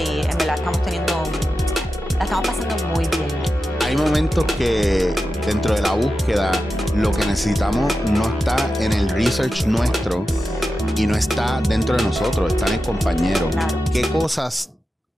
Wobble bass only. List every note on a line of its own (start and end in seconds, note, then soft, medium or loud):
0.00 1.24 D2 loud
1.25 2.09 F#1 medium
2.10 2.60 E1 loud
2.61 3.96 D2 medium
3.98 4.13 B1 loud
4.15 4.47 G1 loud
4.49 4.65 E1 loud
4.66 4.82 B1 medium
4.83 5.33 E1 medium
5.34 6.69 D2 loud
6.70 7.54 F#1 loud
7.56 8.05 E1 loud
8.07 9.42 D2 loud
9.60 10.10 B1 loud
10.28 10.78 E1 loud
12.16 13.00 F#1 loud
13.01 13.51 E1 loud